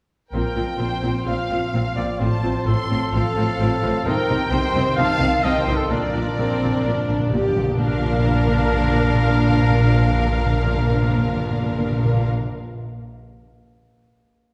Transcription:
0.31 A#1 A#2 F3 C4 F4 A#4 G5
0.56 A#1 A#2 C4 F4
0.78 A#1 A#2 F3 C4 F4 C5
1.03 A#1 A#2 C4 F4
1.26 A#1 A#2 F3 C4 F4 F5
1.50 A#1 A#2 C4 F4
1.73 A#1 A#2 C4 F4
1.96 A#1 A#2 C4 F4 D5
2.19 A1 A2 F3 C4 F4 C5 A5
2.42 A1 A2 C4 F4
2.66 A1 A2 F3 C4 F4 A4 C6
2.89 A1 A2 C4 F4
3.13 A1 A2 C4 F4 F5
3.36 A1 A2 C4 F4
3.58 A1 A2 C4 F4
3.83 A1 A2 C4 F4
4.05 C2 C3 D#3 C4 D#4 A#4 G5
4.28 C2 C3 C4 D#4
4.51 C2 C3 D#3 C4 D#4 C5
4.74 C2 C3 C4 D#4
4.96 C2 C3 C4 D#4 F5 A5
5.20 C2 C3 C4 D#4
5.43 C2 C3 D#3 C4 D#4 D#5 G5
5.59 C5
5.67 C2 C3 C4 D#4
5.74 A4
5.89 A#1 A#2 F3 D4 F4 A#4 D5
5.97 A#2
6.05 A#2
6.12 A#1 A#2 D4 F4
6.21 A#2
6.29 A#2
6.36 A#1 A#2 C4
6.44 A#2
6.51 A#2
6.57 A#1 A#2
6.63 A#2
6.74 A#2
6.81 A#1 A#2 D4
6.86 A#2
6.96 A#2
7.03 A#2
7.08 A#1 A#2
7.19 A#2
7.26 A#2
7.32 A#1 A#2 G4
7.41 A#2
7.48 A#2
7.56 A#1 A#2
7.64 A#2
7.77 A#1 A#2 F3 D4 A#4 F5
7.84 A#2
7.92 A#2
7.98 A#2
8.05 A#2
8.13 A#2
8.19 A#2
8.26 A#2
8.33 A#2
8.40 A#2
8.47 A#2
8.54 A#2
8.60 A#2
8.67 A#2
8.73 A#2
8.80 A#2
8.87 A#2
8.95 A#2
9.02 A#2
9.09 A#2
9.15 A#2
9.21 A#2
9.28 A#2
9.35 A#2
9.42 A#2
9.49 A#2
9.56 A#2
9.63 A#2
9.70 A#2
9.77 A#2
9.84 A#2
9.91 A#2
9.98 A#2
10.05 A#2
10.12 A#2
10.19 A#2
10.25 A#2
10.32 A#2
10.39 A#2
10.46 A#2
10.53 A#2
10.60 A#2
10.66 A#2
10.73 A#2
10.80 A#2
10.87 A#2
10.94 A#2
11.02 A#2
11.09 A#2
11.16 A#2
11.23 A#2
11.29 A#2
11.36 A#2
11.44 A#2
11.51 A#2
11.58 A#2
11.64 A#2
11.71 A#2
11.78 A#2
11.85 A#2
11.92 A#2
11.98 A#2
12.05 A#2
12.13 A#2
12.19 A#2

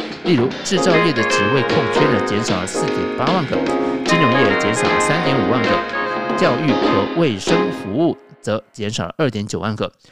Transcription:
0.10 F2, hi-hat pedal
0.25 snare
0.36 muted upright bass stroke, floor tom
0.50 F#2, kick, crash
0.75 A#3 C4 C#4 F4 G#4
0.89 G#2 C4 F4 G#4 D#5, kick, snare, hi-hat pedal, ride
1.16 A#3 F4 G#4 C#5, ride
1.30 C3 A#3 F4 G#4 C5, kick, snare, ride
1.56 G#3 C#4 F4 A#4, kick
1.69 A#2 G#3 C#4 F4 A#4, kick, snare, hi-hat pedal, ride
1.95 G#3 A#3 C4 D#4 F#4 A#4 C5, snare, ride
2.08 G#2
2.35 snare
2.48 F#2, kick, snare, hi-hat pedal, ride
2.74 A#3 C4 D#4 F#4 G#4
2.87 F2, kick, ride
3.27 D#2, kick, snare, hi-hat pedal, ride
3.53 C4 C#4 D#4 F4 A#4, ride
3.66 C#2 C4 C#4 D#4 F4 G#4, kick, ride
3.80 C2
3.92 G#1
4.05 C2 C4 F4 G#4 D#5, kick, snare, hi-hat pedal, ride
4.32 G#3 C4 C#4 D#4 F4 G#4 C#5, ride
4.45 C#2, kick, ride
4.49 F#3 C4 D#4 A#4
4.75 F3 C4 D#4 G#4
4.85 D#2 F3 C4 D#4 G#4, kick, snare, hi-hat pedal, ride
5.10 G#3 C4 F#4, kick, crash
5.15 D#3
5.24 G#1 C4 C#4 D#4 F4 G#4
5.52 F#3 C4 D#4 A#4
5.64 A#1 G#3 D#4 F4 C5, kick, snare, hi-hat pedal, ride
5.89 G#3 D#4 C#5, ride
5.94 F4
6.02 C2
6.06 G#3 D#4 F4 C5
6.16 mid tom
6.29 mid tom
6.42 D2, snare, hi-hat pedal
6.68 C4 C#4 D#4 F4 G#4, muted upright bass stroke, kick, crash
6.81 C#2 F3 C4 C#4 D#4 F4 G#4, kick, snare
7.47 C#2 F3 C4 C#4 D#4 F4 G#4, kick, snare, crash

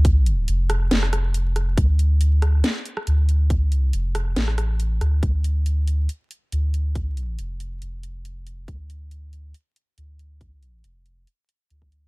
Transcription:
Already playing: D2
0.05 kick, closed hi-hat
0.26 closed hi-hat
0.48 F1, closed hi-hat
0.70 cross-stick, closed hi-hat
0.91 F1, snare, closed hi-hat
1.03 cross-stick
1.13 cross-stick, closed hi-hat
1.34 closed hi-hat
1.56 cross-stick, closed hi-hat
1.77 D2, kick, closed hi-hat
1.99 closed hi-hat
2.21 closed hi-hat
2.42 cross-stick, closed hi-hat
2.64 snare, closed hi-hat
2.85 closed hi-hat
2.97 cross-stick
3.07 D2, closed hi-hat
3.29 closed hi-hat
3.50 kick, closed hi-hat
3.67 C#2
3.72 closed hi-hat
3.93 F1, closed hi-hat
4.15 cross-stick, closed hi-hat
4.36 A1, snare, closed hi-hat
4.48 cross-stick
4.58 cross-stick, closed hi-hat
4.80 closed hi-hat
5.01 D2, cross-stick, closed hi-hat
5.23 D2, kick, closed hi-hat
5.44 closed hi-hat
5.66 closed hi-hat
5.88 closed hi-hat
6.09 closed hi-hat
6.31 closed hi-hat
6.52 D2, closed hi-hat
6.74 closed hi-hat
6.95 kick, closed hi-hat
7.17 closed hi-hat
7.38 F1, closed hi-hat
7.60 closed hi-hat
7.82 F1, closed hi-hat
8.03 closed hi-hat
8.25 closed hi-hat
8.47 closed hi-hat
8.68 D2, kick, closed hi-hat
8.90 closed hi-hat
9.11 closed hi-hat
9.33 closed hi-hat
9.54 closed hi-hat
9.76 closed hi-hat
9.97 D2, closed hi-hat
10.19 closed hi-hat
10.41 kick, closed hi-hat
10.63 closed hi-hat
10.84 F1, closed hi-hat
11.06 closed hi-hat
11.27 closed hi-hat
11.49 closed hi-hat
11.70 D2, closed hi-hat
11.82 kick
11.92 closed hi-hat

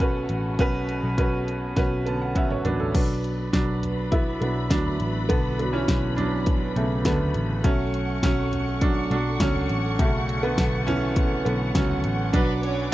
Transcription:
Already playing: B1 B2 C#3 A3 F#4 A4
0.00 C#4 F#4 B4, kick, closed hi-hat
0.29 A1, closed hi-hat
0.59 B1 B2 C#4 F#4 B4, kick, closed hi-hat
0.89 closed hi-hat
1.03 B1
1.18 C#4 F#4 B4, kick, closed hi-hat
1.48 closed hi-hat
1.76 B1 C#4 F#4 B4, kick, snare, closed hi-hat
2.06 D3 B3 A5, closed hi-hat
2.22 F#5
2.35 F#3 C#4 E5 F#5, kick, closed hi-hat
2.51 C#5, mid tom
2.65 A1 F#3 D4 B4, closed hi-hat, floor tom
2.80 A4, floor tom
2.94 B1 F#3 B3 D4 F#4 B4 B5, kick, closed hi-hat, crash
3.24 closed hi-hat
3.53 B1 F#3 D4, kick, snare, closed hi-hat
3.83 closed hi-hat, floor tom
4.12 B3 E4, kick, closed hi-hat
4.41 B1 F#3 B3 D4, closed hi-hat
4.70 D2 F#3 D4, kick, snare, closed hi-hat
4.86 floor tom
5.00 A1, closed hi-hat
5.29 B1 D3 B3, kick, closed hi-hat
5.59 F#3 B3 D4, closed hi-hat
5.73 E3 C#4
5.88 B1, kick, snare, closed hi-hat
6.16 F#3 D4, closed hi-hat, floor tom
6.46 kick, closed hi-hat
6.76 B1 C#3 A3, closed hi-hat
7.05 D2 D3 F#3 B3 D4, kick, snare, closed hi-hat
7.20 floor tom
7.34 A1, closed hi-hat
7.64 B1 F#3 A3 C#4 A4 F#5 C#6, kick, closed hi-hat
7.94 closed hi-hat
8.23 B1 F#3 C#4, kick, snare, closed hi-hat
8.52 closed hi-hat, floor tom
8.81 F#3 D4, kick, closed hi-hat
9.11 B1 F#3 D4, closed hi-hat
9.40 C#2 F#3 C#4, kick, snare, closed hi-hat
9.55 floor tom
9.69 A1, closed hi-hat
9.99 B1 C#3 F#3 A3 C#4, kick, closed hi-hat
10.29 closed hi-hat
10.43 D3 B3
10.58 B1, kick, snare, closed hi-hat
10.87 E3 C#4, closed hi-hat, floor tom
11.16 kick, closed hi-hat
11.45 B1 D3 B3, closed hi-hat
11.75 C#2 F#3 C#4, kick, snare, closed hi-hat
11.90 floor tom
12.04 A1, closed hi-hat
12.33 B1 F#3 B3 D4 B4 D6, kick, closed hi-hat
12.63 C#4 C#5, closed hi-hat

